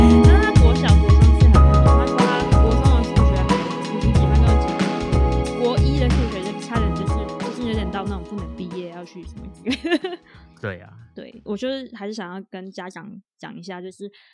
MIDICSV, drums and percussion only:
0, 0, Header, 1, 2, 480
1, 0, Start_track
1, 0, Tempo, 652174
1, 1136, Time_signature, 4, 2, 24, 8
1, 10489, End_track
2, 0, Start_track
2, 0, Title_t, "Drums"
2, 76, Note_on_c, 9, 42, 54
2, 150, Note_off_c, 9, 42, 0
2, 174, Note_on_c, 9, 82, 83
2, 179, Note_on_c, 9, 36, 104
2, 180, Note_on_c, 9, 42, 89
2, 248, Note_off_c, 9, 82, 0
2, 253, Note_off_c, 9, 36, 0
2, 254, Note_off_c, 9, 42, 0
2, 315, Note_on_c, 9, 42, 50
2, 388, Note_off_c, 9, 42, 0
2, 409, Note_on_c, 9, 42, 86
2, 410, Note_on_c, 9, 36, 98
2, 413, Note_on_c, 9, 82, 52
2, 482, Note_off_c, 9, 42, 0
2, 484, Note_off_c, 9, 36, 0
2, 487, Note_off_c, 9, 82, 0
2, 555, Note_on_c, 9, 42, 50
2, 628, Note_off_c, 9, 42, 0
2, 649, Note_on_c, 9, 42, 101
2, 656, Note_on_c, 9, 36, 60
2, 657, Note_on_c, 9, 82, 70
2, 723, Note_off_c, 9, 42, 0
2, 730, Note_off_c, 9, 36, 0
2, 731, Note_off_c, 9, 82, 0
2, 800, Note_on_c, 9, 36, 66
2, 805, Note_on_c, 9, 76, 49
2, 808, Note_on_c, 9, 42, 52
2, 874, Note_off_c, 9, 36, 0
2, 879, Note_off_c, 9, 76, 0
2, 882, Note_off_c, 9, 42, 0
2, 893, Note_on_c, 9, 82, 58
2, 896, Note_on_c, 9, 36, 99
2, 911, Note_on_c, 9, 42, 75
2, 966, Note_off_c, 9, 82, 0
2, 970, Note_off_c, 9, 36, 0
2, 985, Note_off_c, 9, 42, 0
2, 1033, Note_on_c, 9, 42, 61
2, 1041, Note_on_c, 9, 36, 100
2, 1107, Note_off_c, 9, 42, 0
2, 1114, Note_off_c, 9, 36, 0
2, 1134, Note_on_c, 9, 82, 63
2, 1136, Note_on_c, 9, 36, 110
2, 1139, Note_on_c, 9, 42, 87
2, 1207, Note_off_c, 9, 82, 0
2, 1209, Note_off_c, 9, 36, 0
2, 1213, Note_off_c, 9, 42, 0
2, 1281, Note_on_c, 9, 42, 60
2, 1355, Note_off_c, 9, 42, 0
2, 1369, Note_on_c, 9, 36, 102
2, 1375, Note_on_c, 9, 82, 54
2, 1384, Note_on_c, 9, 42, 73
2, 1442, Note_off_c, 9, 36, 0
2, 1448, Note_off_c, 9, 82, 0
2, 1458, Note_off_c, 9, 42, 0
2, 1525, Note_on_c, 9, 42, 59
2, 1599, Note_off_c, 9, 42, 0
2, 1613, Note_on_c, 9, 39, 95
2, 1616, Note_on_c, 9, 38, 116
2, 1622, Note_on_c, 9, 42, 96
2, 1631, Note_on_c, 9, 82, 73
2, 1687, Note_off_c, 9, 39, 0
2, 1690, Note_off_c, 9, 38, 0
2, 1695, Note_off_c, 9, 42, 0
2, 1705, Note_off_c, 9, 82, 0
2, 1764, Note_on_c, 9, 42, 57
2, 1838, Note_off_c, 9, 42, 0
2, 1853, Note_on_c, 9, 36, 94
2, 1853, Note_on_c, 9, 82, 51
2, 1855, Note_on_c, 9, 42, 75
2, 1926, Note_off_c, 9, 36, 0
2, 1927, Note_off_c, 9, 82, 0
2, 1929, Note_off_c, 9, 42, 0
2, 1996, Note_on_c, 9, 42, 54
2, 2070, Note_off_c, 9, 42, 0
2, 2095, Note_on_c, 9, 82, 80
2, 2099, Note_on_c, 9, 36, 101
2, 2101, Note_on_c, 9, 42, 88
2, 2168, Note_off_c, 9, 82, 0
2, 2172, Note_off_c, 9, 36, 0
2, 2175, Note_off_c, 9, 42, 0
2, 2235, Note_on_c, 9, 42, 48
2, 2309, Note_off_c, 9, 42, 0
2, 2327, Note_on_c, 9, 42, 84
2, 2330, Note_on_c, 9, 36, 95
2, 2334, Note_on_c, 9, 82, 52
2, 2401, Note_off_c, 9, 42, 0
2, 2403, Note_off_c, 9, 36, 0
2, 2407, Note_off_c, 9, 82, 0
2, 2474, Note_on_c, 9, 42, 47
2, 2548, Note_off_c, 9, 42, 0
2, 2570, Note_on_c, 9, 42, 104
2, 2574, Note_on_c, 9, 39, 88
2, 2577, Note_on_c, 9, 38, 106
2, 2579, Note_on_c, 9, 82, 71
2, 2643, Note_off_c, 9, 42, 0
2, 2647, Note_off_c, 9, 39, 0
2, 2650, Note_off_c, 9, 38, 0
2, 2652, Note_off_c, 9, 82, 0
2, 2724, Note_on_c, 9, 76, 51
2, 2728, Note_on_c, 9, 42, 51
2, 2798, Note_off_c, 9, 76, 0
2, 2802, Note_off_c, 9, 42, 0
2, 2811, Note_on_c, 9, 82, 59
2, 2831, Note_on_c, 9, 42, 74
2, 2884, Note_off_c, 9, 82, 0
2, 2905, Note_off_c, 9, 42, 0
2, 2954, Note_on_c, 9, 42, 60
2, 3028, Note_off_c, 9, 42, 0
2, 3051, Note_on_c, 9, 82, 60
2, 3055, Note_on_c, 9, 36, 112
2, 3059, Note_on_c, 9, 42, 85
2, 3124, Note_off_c, 9, 82, 0
2, 3129, Note_off_c, 9, 36, 0
2, 3132, Note_off_c, 9, 42, 0
2, 3203, Note_on_c, 9, 42, 60
2, 3276, Note_off_c, 9, 42, 0
2, 3288, Note_on_c, 9, 36, 99
2, 3294, Note_on_c, 9, 82, 54
2, 3305, Note_on_c, 9, 42, 74
2, 3362, Note_off_c, 9, 36, 0
2, 3368, Note_off_c, 9, 82, 0
2, 3378, Note_off_c, 9, 42, 0
2, 3442, Note_on_c, 9, 38, 39
2, 3446, Note_on_c, 9, 42, 61
2, 3516, Note_off_c, 9, 38, 0
2, 3519, Note_off_c, 9, 42, 0
2, 3534, Note_on_c, 9, 39, 98
2, 3537, Note_on_c, 9, 38, 118
2, 3543, Note_on_c, 9, 42, 98
2, 3548, Note_on_c, 9, 82, 73
2, 3608, Note_off_c, 9, 39, 0
2, 3611, Note_off_c, 9, 38, 0
2, 3616, Note_off_c, 9, 42, 0
2, 3622, Note_off_c, 9, 82, 0
2, 3684, Note_on_c, 9, 42, 59
2, 3758, Note_off_c, 9, 42, 0
2, 3771, Note_on_c, 9, 82, 52
2, 3772, Note_on_c, 9, 36, 95
2, 3776, Note_on_c, 9, 42, 73
2, 3845, Note_off_c, 9, 36, 0
2, 3845, Note_off_c, 9, 82, 0
2, 3850, Note_off_c, 9, 42, 0
2, 3916, Note_on_c, 9, 42, 54
2, 3990, Note_off_c, 9, 42, 0
2, 4011, Note_on_c, 9, 82, 83
2, 4021, Note_on_c, 9, 42, 89
2, 4085, Note_off_c, 9, 82, 0
2, 4095, Note_off_c, 9, 42, 0
2, 4155, Note_on_c, 9, 42, 48
2, 4228, Note_off_c, 9, 42, 0
2, 4249, Note_on_c, 9, 42, 86
2, 4250, Note_on_c, 9, 36, 99
2, 4251, Note_on_c, 9, 82, 51
2, 4323, Note_off_c, 9, 36, 0
2, 4323, Note_off_c, 9, 42, 0
2, 4324, Note_off_c, 9, 82, 0
2, 4395, Note_on_c, 9, 42, 50
2, 4468, Note_off_c, 9, 42, 0
2, 4490, Note_on_c, 9, 42, 106
2, 4494, Note_on_c, 9, 39, 84
2, 4496, Note_on_c, 9, 82, 72
2, 4497, Note_on_c, 9, 38, 108
2, 4564, Note_off_c, 9, 42, 0
2, 4568, Note_off_c, 9, 39, 0
2, 4570, Note_off_c, 9, 82, 0
2, 4571, Note_off_c, 9, 38, 0
2, 4642, Note_on_c, 9, 76, 49
2, 4649, Note_on_c, 9, 42, 50
2, 4715, Note_off_c, 9, 76, 0
2, 4722, Note_off_c, 9, 42, 0
2, 4729, Note_on_c, 9, 82, 58
2, 4752, Note_on_c, 9, 42, 75
2, 4802, Note_off_c, 9, 82, 0
2, 4826, Note_off_c, 9, 42, 0
2, 4873, Note_on_c, 9, 42, 61
2, 4947, Note_off_c, 9, 42, 0
2, 4968, Note_on_c, 9, 82, 60
2, 4975, Note_on_c, 9, 36, 112
2, 4979, Note_on_c, 9, 42, 86
2, 5042, Note_off_c, 9, 82, 0
2, 5049, Note_off_c, 9, 36, 0
2, 5052, Note_off_c, 9, 42, 0
2, 5123, Note_on_c, 9, 42, 59
2, 5196, Note_off_c, 9, 42, 0
2, 5208, Note_on_c, 9, 36, 99
2, 5212, Note_on_c, 9, 82, 55
2, 5223, Note_on_c, 9, 42, 74
2, 5282, Note_off_c, 9, 36, 0
2, 5286, Note_off_c, 9, 82, 0
2, 5297, Note_off_c, 9, 42, 0
2, 5364, Note_on_c, 9, 42, 60
2, 5438, Note_off_c, 9, 42, 0
2, 5452, Note_on_c, 9, 39, 98
2, 5455, Note_on_c, 9, 38, 116
2, 5461, Note_on_c, 9, 42, 97
2, 5468, Note_on_c, 9, 82, 74
2, 5526, Note_off_c, 9, 39, 0
2, 5529, Note_off_c, 9, 38, 0
2, 5534, Note_off_c, 9, 42, 0
2, 5541, Note_off_c, 9, 82, 0
2, 5603, Note_on_c, 9, 42, 58
2, 5676, Note_off_c, 9, 42, 0
2, 5690, Note_on_c, 9, 82, 52
2, 5692, Note_on_c, 9, 36, 97
2, 5694, Note_on_c, 9, 42, 72
2, 5764, Note_off_c, 9, 82, 0
2, 5765, Note_off_c, 9, 36, 0
2, 5768, Note_off_c, 9, 42, 0
2, 5835, Note_on_c, 9, 42, 54
2, 5909, Note_off_c, 9, 42, 0
2, 5932, Note_on_c, 9, 82, 81
2, 5938, Note_on_c, 9, 36, 100
2, 5940, Note_on_c, 9, 42, 91
2, 6006, Note_off_c, 9, 82, 0
2, 6012, Note_off_c, 9, 36, 0
2, 6014, Note_off_c, 9, 42, 0
2, 6074, Note_on_c, 9, 42, 48
2, 6148, Note_off_c, 9, 42, 0
2, 6169, Note_on_c, 9, 42, 85
2, 6170, Note_on_c, 9, 36, 96
2, 6174, Note_on_c, 9, 82, 50
2, 6242, Note_off_c, 9, 42, 0
2, 6243, Note_off_c, 9, 36, 0
2, 6247, Note_off_c, 9, 82, 0
2, 6315, Note_on_c, 9, 42, 50
2, 6388, Note_off_c, 9, 42, 0
2, 6410, Note_on_c, 9, 42, 100
2, 6414, Note_on_c, 9, 39, 83
2, 6417, Note_on_c, 9, 38, 107
2, 6417, Note_on_c, 9, 82, 70
2, 6483, Note_off_c, 9, 42, 0
2, 6487, Note_off_c, 9, 39, 0
2, 6490, Note_off_c, 9, 38, 0
2, 6490, Note_off_c, 9, 82, 0
2, 6562, Note_on_c, 9, 76, 50
2, 6569, Note_on_c, 9, 42, 50
2, 6636, Note_off_c, 9, 76, 0
2, 6642, Note_off_c, 9, 42, 0
2, 6649, Note_on_c, 9, 82, 57
2, 6672, Note_on_c, 9, 42, 72
2, 6723, Note_off_c, 9, 82, 0
2, 6745, Note_off_c, 9, 42, 0
2, 6793, Note_on_c, 9, 42, 59
2, 6867, Note_off_c, 9, 42, 0
2, 6891, Note_on_c, 9, 82, 62
2, 6895, Note_on_c, 9, 36, 109
2, 6899, Note_on_c, 9, 42, 85
2, 6965, Note_off_c, 9, 82, 0
2, 6969, Note_off_c, 9, 36, 0
2, 6972, Note_off_c, 9, 42, 0
2, 7043, Note_on_c, 9, 42, 60
2, 7117, Note_off_c, 9, 42, 0
2, 7129, Note_on_c, 9, 36, 102
2, 7134, Note_on_c, 9, 82, 54
2, 7145, Note_on_c, 9, 42, 74
2, 7202, Note_off_c, 9, 36, 0
2, 7208, Note_off_c, 9, 82, 0
2, 7218, Note_off_c, 9, 42, 0
2, 7282, Note_on_c, 9, 38, 39
2, 7286, Note_on_c, 9, 42, 59
2, 7356, Note_off_c, 9, 38, 0
2, 7359, Note_off_c, 9, 42, 0
2, 7374, Note_on_c, 9, 39, 95
2, 7377, Note_on_c, 9, 38, 117
2, 7383, Note_on_c, 9, 42, 99
2, 7390, Note_on_c, 9, 82, 74
2, 7448, Note_off_c, 9, 39, 0
2, 7451, Note_off_c, 9, 38, 0
2, 7457, Note_off_c, 9, 42, 0
2, 7463, Note_off_c, 9, 82, 0
2, 7524, Note_on_c, 9, 42, 58
2, 7598, Note_off_c, 9, 42, 0
2, 7612, Note_on_c, 9, 36, 94
2, 7612, Note_on_c, 9, 82, 52
2, 7615, Note_on_c, 9, 42, 74
2, 7686, Note_off_c, 9, 36, 0
2, 7686, Note_off_c, 9, 82, 0
2, 7689, Note_off_c, 9, 42, 0
2, 7756, Note_on_c, 9, 42, 55
2, 7830, Note_off_c, 9, 42, 0
2, 7853, Note_on_c, 9, 82, 79
2, 7861, Note_on_c, 9, 42, 86
2, 7926, Note_off_c, 9, 82, 0
2, 7935, Note_off_c, 9, 42, 0
2, 7995, Note_on_c, 9, 42, 49
2, 8068, Note_off_c, 9, 42, 0
2, 8089, Note_on_c, 9, 42, 85
2, 8096, Note_on_c, 9, 82, 51
2, 8162, Note_off_c, 9, 42, 0
2, 8169, Note_off_c, 9, 82, 0
2, 8236, Note_on_c, 9, 42, 48
2, 8309, Note_off_c, 9, 42, 0
2, 8331, Note_on_c, 9, 42, 99
2, 8335, Note_on_c, 9, 39, 87
2, 8338, Note_on_c, 9, 38, 105
2, 8339, Note_on_c, 9, 82, 69
2, 8405, Note_off_c, 9, 42, 0
2, 8409, Note_off_c, 9, 39, 0
2, 8412, Note_off_c, 9, 38, 0
2, 8412, Note_off_c, 9, 82, 0
2, 8484, Note_on_c, 9, 76, 49
2, 8491, Note_on_c, 9, 42, 51
2, 8558, Note_off_c, 9, 76, 0
2, 8564, Note_off_c, 9, 42, 0
2, 8571, Note_on_c, 9, 82, 58
2, 8592, Note_on_c, 9, 42, 76
2, 8645, Note_off_c, 9, 82, 0
2, 8666, Note_off_c, 9, 42, 0
2, 8714, Note_on_c, 9, 42, 59
2, 8787, Note_off_c, 9, 42, 0
2, 10489, End_track
0, 0, End_of_file